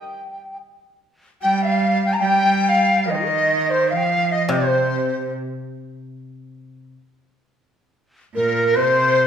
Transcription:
Already playing: G3 D#4 G4 A#4 D#5 G5
1.41 G3 G5
1.56 G5
1.62 F5
2.05 G5
2.12 A#5
2.17 G5
2.21 G3
2.69 F5
3.02 F5
3.07 D#3 A#4 D#5
3.12 D#4 C5
3.18 F4
3.22 G4 A#4
3.27 C5 D#5
3.69 C5
3.90 F3 F5
3.97 G5
4.04 F5
4.32 D#5
4.45 C3 D#5
4.52 C3 C5
8.35 A#2 A#4
8.74 C3 C5

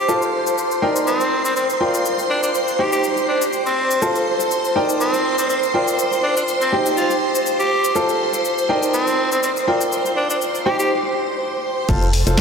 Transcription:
Already playing: G4 C5 C6
0.08 F4 A4 C5 A5, shaker
0.22 shaker
0.47 shaker
0.58 shaker
0.71 shaker
0.82 D#4 A#4 D5 G5
0.96 shaker
1.07 C4, shaker
1.20 shaker
1.45 C4, shaker
1.56 C4, shaker
1.70 shaker
1.81 F4 A#4 D5 G5
1.94 shaker
2.05 shaker
2.19 shaker
2.30 D4
2.43 D4, shaker
2.54 shaker
2.68 shaker
2.79 D#4 G4 C5 G5
2.92 G4, shaker
3.04 shaker
3.17 shaker
3.28 D4
3.42 shaker
3.53 shaker
3.66 C4, shaker
3.91 shaker
4.02 F4 A4 C5 A5, shaker
4.15 shaker
4.40 shaker
4.51 shaker
4.65 shaker
4.76 D#4 A#4 D5 G5
4.89 shaker
5.00 C4, shaker
5.14 shaker
5.38 C4, shaker
5.50 C4, shaker
5.63 shaker
5.74 F4 A#4 D5 G5
5.88 shaker
5.99 shaker
6.12 shaker
6.23 D4
6.37 D4, shaker
6.48 shaker
6.61 C4, shaker
6.72 D#4 G4 C5 G5
6.86 shaker
6.97 F4, shaker
7.11 shaker
7.35 shaker
7.46 shaker
7.60 G4, shaker
7.84 shaker
7.95 F4 A4 C5 A5, shaker
8.09 shaker
8.33 shaker
8.45 shaker
8.58 shaker
8.69 D#4 A#4 D5 G5
8.83 shaker
8.94 C4, shaker
9.07 shaker
9.32 C4, shaker
9.43 C4, shaker
9.56 shaker
9.67 F4 A#4 D5 G5
9.81 shaker
9.92 shaker
10.06 shaker
10.17 D4
10.30 D4, shaker
10.41 shaker
10.55 shaker
10.66 D#4 G4 C5 G5
10.79 G4, shaker
11.89 F1 F4 A4 C5 A5, kick, closed hi-hat, crash, shaker
12.02 closed hi-hat, shaker
12.13 closed hi-hat, open hi-hat
12.27 F1 F4 A4 C5 A5, closed hi-hat, shaker
12.37 snare

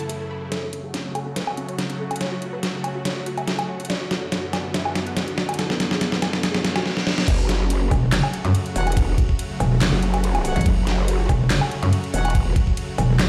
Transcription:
Already playing: F#2 C#3 E3 A3 E4
0.09 A4, closed hi-hat
0.21 A4
0.31 B5
0.42 A4
0.52 C#3 F#3 A3 F#4 A4, snare, closed hi-hat, riser
0.63 C#4
0.73 C#4, closed hi-hat
0.84 G#4
0.94 C#4, snare, closed hi-hat
1.05 C#4
1.15 A4, closed hi-hat, low woodblock
1.26 C#4
1.36 B4, snare, closed hi-hat
1.47 C#4, low woodblock
1.57 C#4, closed hi-hat
1.69 C#5, closed hi-hat
1.78 C#4, snare, closed hi-hat
1.90 C#4, closed hi-hat
2.00 A4
2.11 C#4, closed hi-hat, low woodblock
2.16 closed hi-hat
2.21 C#5, snare, closed hi-hat
2.32 F#4
2.42 F#4, closed hi-hat
2.53 B4
2.63 F#4, snare, closed hi-hat
2.74 F#4
2.84 C#5, closed hi-hat, low woodblock
2.95 F#4
3.05 C#5, snare, closed hi-hat
3.16 F#4
3.26 F#4, closed hi-hat
3.38 E5, closed hi-hat, low woodblock
3.48 F#4, snare, closed hi-hat
3.59 F#4, closed hi-hat, low woodblock
3.69 C#5
3.80 F#4, closed hi-hat
3.85 closed hi-hat
3.90 F#2 D3 B3 D5, snare, closed hi-hat
4.01 F#4
4.11 F#4, snare, closed hi-hat
4.22 C#5
4.32 F#4, snare, closed hi-hat
4.43 F#4
4.53 D5, snare, closed hi-hat, low woodblock
4.64 F#4
4.74 E5, snare, closed hi-hat
4.85 F#4, low woodblock
4.95 F#4, snare, closed hi-hat
5.07 F#5, closed hi-hat
5.17 F#4, snare, closed hi-hat
5.28 F#4, closed hi-hat
5.38 D5, snare
5.49 F#4, closed hi-hat, low woodblock
5.54 closed hi-hat
5.59 A4, snare, closed hi-hat
5.70 B3, snare
5.80 B3, snare, closed hi-hat
5.91 G#4, snare
6.01 B3, snare, closed hi-hat
6.12 B3, snare
6.22 A4, snare, closed hi-hat, low woodblock
6.33 B3, snare
6.43 G#4, snare, closed hi-hat, reverse cymbal
6.54 B3, snare
6.64 B3, snare, closed hi-hat
6.76 F#4, snare, closed hi-hat, low woodblock
6.86 B3, snare
6.97 B3, snare
7.07 D4, snare
7.18 B3, snare
7.28 F#1 C#3 F#3 A3 F#4, kick, closed hi-hat, crash
7.49 snare, closed hi-hat
7.70 closed hi-hat, crash
7.91 E1, kick, open hi-hat, low woodblock
8.12 F#1, snare, clap, closed hi-hat, crash
8.24 low woodblock
8.34 closed hi-hat
8.45 F#2, closed hi-hat
8.55 closed hi-hat, crash
8.66 closed hi-hat
8.76 E1 F#4 C#5 F#5, open hi-hat
8.87 closed hi-hat, low woodblock
8.92 closed hi-hat
8.97 kick, closed hi-hat, crash
9.18 kick, closed hi-hat
9.29 kick
9.39 closed hi-hat, crash
9.60 E1, open hi-hat, low woodblock
9.81 F#1, snare, clap, closed hi-hat, crash
9.92 F#1
10.03 closed hi-hat
10.14 closed hi-hat, low woodblock
10.24 closed hi-hat, crash
10.35 closed hi-hat, low woodblock
10.45 F#4 C#5 F#5, open hi-hat
10.56 A1, closed hi-hat
10.61 closed hi-hat
10.66 F#1, kick, closed hi-hat, crash
10.87 snare, closed hi-hat
11.08 closed hi-hat, crash
11.29 E1, kick, open hi-hat, low woodblock
11.50 F#1, snare, clap, closed hi-hat, crash
11.61 low woodblock
11.71 closed hi-hat
11.83 F#2, closed hi-hat
11.93 closed hi-hat, crash
12.04 closed hi-hat
12.14 E1 F#4 C#5 F#5, open hi-hat
12.25 closed hi-hat, low woodblock
12.30 closed hi-hat
12.35 kick, closed hi-hat, crash
12.56 kick, closed hi-hat
12.67 kick
12.77 closed hi-hat, crash
12.98 E1, open hi-hat, low woodblock
13.19 F#1, snare, clap, closed hi-hat, crash

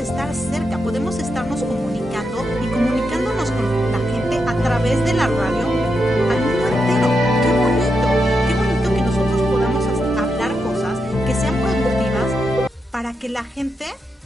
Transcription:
Already playing: C3 G3 C4 G4 C5 E5 G5
0.07 F1 F2 F3 A3 F4 F5
0.46 C4 F4
0.84 G4 A4
1.22 D3 D4 F4 F5
1.60 C4 C5
1.99 G3 G4 A4
2.18 B3 B4
2.37 A1 A2 A3 B3 A4 B4 C5 C6
2.55 A3 B3 B4 B5
2.73 B3 C4 D4 C5 D5 C6
2.92 A3 C4 B4 C5 B5
3.10 B3 A4 B4 C5 B5 C6
3.28 A3 A4 B5
3.32 B4
3.45 G3 B3 C4 G4 E5 C6
3.49 C5
3.64 A3 B4 B5
3.83 B3 A4 C5 C6
4.01 E3 A3 E4 B4 B5
4.19 C3 F3 B3 F4 C5 E5 C6
4.38 A3 B4 B5
4.56 A1 A2 E3 B3 E4 B4 C5 C6
4.74 A3 B4 B5
4.91 B3 C4 C5 C6
5.09 A3 B4 B5
5.27 D3 B3 D4 A4 C5 C6
5.45 F3 A3 F4 B4 B5
5.63 E3 B3 C4 E4 B4 C5 C6
5.81 F3 A3 F4 B4 B5
5.99 A3 B3 E4 A4 C5 C6
6.17 G3 A3 G4 B4 B5
6.34 E3 A3 B3 E4 A4 C5 C6
6.52 A3 B4 B5
6.70 B1 B2 A3 B3 B4 D5 G5 A5
7.06 D4
7.42 A4
7.77 A3 A4 D5 G5 A5
8.15 G4 A4
8.52 B3 G4
8.87 B1 B2 G3 A3 G4 D5 G5 A5
9.25 D4
9.62 A4
9.99 D3 A3 D4 D5 E5 G5
10.37 E3 E4 G4 A4 D5
10.57 F3 F4
10.75 G3 B3 G4 E5
11.11 C2 C3 A3 C4 A4 C5 E5
11.49 C4 F5
11.85 C5 E5
12.21 G3 C4 E4 G4 G5
12.58 C4 C5

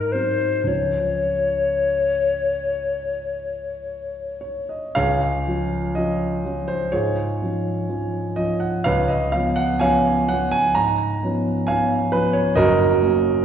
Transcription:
Already playing: G#2 A#4
0.12 F#3 C4 D#4 C5
0.64 C#2 F3 C#4 F4 C#5
4.41 C#5
4.69 D#5
4.95 C#2 G#4 C#5 F5
5.47 F3 C#4 F4
5.95 F3 C#4 F4 D#5
6.44 F3 C#4 F4
6.68 C5
6.92 G#2 F4 G#4 C#5
7.42 F3 C#4 F4
7.89 F3 C#4 F4
8.36 F3 C#4 F4 D#5
8.60 F#5
8.84 C#2 B4 C#5 F5
9.08 D#5
9.32 F3 B3 C#4 F5
9.56 F#5
9.79 F3 B3 C#4 C#5 F5 G#5
10.29 F3 B3 C#4 F#5
10.51 G#5
10.75 G#2 A#5
11.23 F3 B3 C#4
11.67 F3 B3 C#4 C#5 F5 G#5
12.12 F3 B3 C#4 B4
12.33 C#5
12.56 F#1 F#2 F#4 A#4 D#5
13.02 F#3 A#3 C#4

